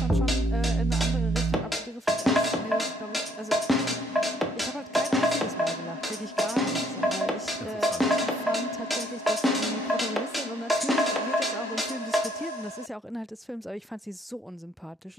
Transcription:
0.10 808-style bass A1
0.28 closed hi-hat
0.64 closed hi-hat
0.92 closed hi-hat
1.01 closed hi-hat
1.36 closed hi-hat
1.54 kick
1.72 closed hi-hat
2.07 kick, closed hi-hat, low woodblock
2.18 shaker
2.26 snare
2.36 closed hi-hat, low woodblock
2.44 closed hi-hat
2.54 kick
2.72 low woodblock
2.80 closed hi-hat
3.15 closed hi-hat
3.26 shaker
3.51 kick, closed hi-hat, low woodblock
3.62 shaker
3.70 snare
3.79 closed hi-hat
3.87 closed hi-hat
4.16 low woodblock
4.23 closed hi-hat
4.41 kick
4.59 closed hi-hat
4.95 kick, closed hi-hat, low woodblock
5.05 shaker
5.13 snare
5.23 closed hi-hat, low woodblock
5.31 closed hi-hat
5.41 kick
5.59 low woodblock
5.67 closed hi-hat
6.03 closed hi-hat
6.12 shaker
6.38 kick, closed hi-hat, low woodblock, shaker
6.49 shaker
6.56 snare
6.67 closed hi-hat
6.75 closed hi-hat
7.03 low woodblock
7.11 closed hi-hat
7.21 low woodblock
7.29 kick
7.48 closed hi-hat
7.83 kick, closed hi-hat, low woodblock
7.92 shaker
8.00 snare
8.11 closed hi-hat, low woodblock
8.18 closed hi-hat
8.28 kick
8.47 low woodblock
8.54 closed hi-hat
8.91 closed hi-hat
9.00 shaker
9.26 kick, closed hi-hat, low woodblock
9.37 shaker
9.44 snare
9.55 closed hi-hat
9.62 closed hi-hat
9.90 low woodblock
9.99 closed hi-hat
10.16 kick
10.34 closed hi-hat
10.70 kick, closed hi-hat, low woodblock
10.81 shaker
10.89 snare
10.98 closed hi-hat, low woodblock
11.06 closed hi-hat
11.16 kick
11.34 low woodblock
11.42 closed hi-hat
11.78 closed hi-hat
11.88 shaker
12.13 kick, closed hi-hat, low woodblock, shaker
12.24 shaker

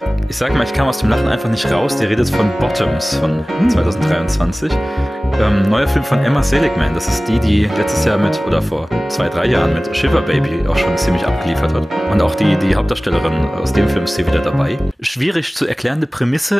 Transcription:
0.06 analog synth bass G#1
0.32 analog synth bass A#1
0.49 analog synth bass A#1, grand piano G#3 C#4 F#4 A#4
0.59 analog synth bass C#2
0.75 analog synth bass C#2
1.01 analog synth bass C2
1.11 analog synth bass C#2, grand piano G#3 C#4 F4 C5
1.54 analog synth bass C#2
1.64 analog synth bass C#2, grand piano G#3 C#4 F4 C5
1.90 analog synth bass C#3
2.17 analog synth bass F#1
2.33 grand piano F#3 C#4 F4 A#4
2.43 analog synth bass G#1, grand piano A#4 C#5
2.59 analog synth bass G#1, grand piano C5 D#5
2.69 analog synth bass A#1, grand piano C#5 F5
2.85 analog synth bass A#1, grand piano C5 D#5
3.12 analog synth bass C#2, grand piano A#4 C#5
3.22 analog synth bass D#2
3.48 grand piano F#3 C#4 D#4 A#4
3.64 analog synth bass D#2
3.74 analog synth bass D#2
4.00 analog synth bass D#3, grand piano F#3 C#4 D#4 A#4
4.27 analog synth bass G#1
4.54 analog synth bass A#1
4.69 analog synth bass A#1, grand piano G#3 C#4 F#4 A#4
4.81 analog synth bass C#2
4.97 analog synth bass C#2
5.23 analog synth bass C2
5.32 analog synth bass C#2, grand piano G#3 C#4 F4 C5
5.76 analog synth bass C#2
5.86 analog synth bass C#2, grand piano F5 G#5
6.02 grand piano C#5 F5
6.12 analog synth bass C#3, grand piano C5 D#5
6.28 grand piano A#4 C#5
6.38 analog synth bass F#1
6.54 grand piano F#3 C#4 F4 A#4
6.65 analog synth bass G#1
6.81 analog synth bass G#1
6.91 analog synth bass A#1
7.07 analog synth bass A#1, grand piano F#3 C#4 F4 A#4
7.33 analog synth bass C#2
7.43 analog synth bass D#2
7.69 grand piano F#3 C#4 D#4 A4
7.77 grand piano A#4
7.86 analog synth bass D#2
7.96 analog synth bass D#2
8.22 analog synth bass D#3, grand piano F#3 C#4 D#4 A#4
8.49 analog synth bass G#1
8.75 analog synth bass A#1
8.91 analog synth bass A#1, grand piano G#3 C#4 F#4 A#4
9.01 analog synth bass C#2
9.17 analog synth bass C#2
9.44 analog synth bass C2
9.54 analog synth bass C#2, grand piano G#3 C#4 F4 C5
9.96 analog synth bass C#2
10.06 analog synth bass C#2, grand piano G#3 C#4 F4 C5
10.33 analog synth bass C#3
10.59 analog synth bass F#1
10.74 grand piano F#3 C#4 F4 G#4
10.82 analog synth bass G#1, grand piano A#4
11.02 analog synth bass G#1
11.11 analog synth bass A#1, grand piano F5 G#5
11.28 analog synth bass A#1, grand piano D#5 F#5
11.38 grand piano C#5 F5
11.54 analog synth bass C#2, grand piano A#4 C#5
11.64 analog synth bass D#2
11.90 grand piano F3 C#4 D#4 A#4
11.96 grand piano F#3
12.06 analog synth bass D#2
12.17 analog synth bass D#2
12.42 analog synth bass D#3, grand piano F#3 C#4 D#4 C5
12.69 analog synth bass G#1
12.96 analog synth bass A#1
13.11 analog synth bass A#1, grand piano G#3 C#4 F#4 A#4
13.22 analog synth bass C#2
13.38 analog synth bass C#2
13.64 analog synth bass C2
13.74 analog synth bass C#2, grand piano G#3 C#4 F4 C5
14.17 analog synth bass C#2
14.26 analog synth bass C#2, grand piano G#3 C#4 F4 C5
14.53 analog synth bass C#3
14.79 analog synth bass F#1

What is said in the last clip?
ich sag mal, ich kam aus dem Lachen einfach nicht raus. Die Rede ist von Bottoms von 2023. Ähm, neuer Film von Emma Seligman. Das ist die, die letztes Jahr mit, oder vor zwei, drei Jahren mit Shiver Baby auch schon ziemlich abgeliefert hat. Und auch die, die Hauptdarstellerin aus dem Film ist hier wieder dabei. Schwierig zu erklärende Prämisse.